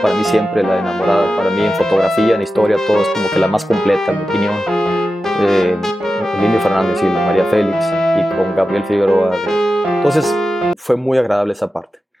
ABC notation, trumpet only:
X:1
M:4/4
L:1/8
Q:1/4=156
K:Fm
V:1 name="Trumpet"
A2 z G F A2 B- | B c =e2 z2 c d | B2 z A G z B c | A2 z G F z A B |
G3 F G2 F =E- | =E6- E z | B A2 G F F3 |]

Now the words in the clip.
Para mí siempre la Enamorada, para mí en fotografía, en historia, todo es como que la más completa, en mi opinión. Eh, el Indio Fernández y María Félix, y con Gabriel Figueroa. De... Entonces fue muy agradable esa parte.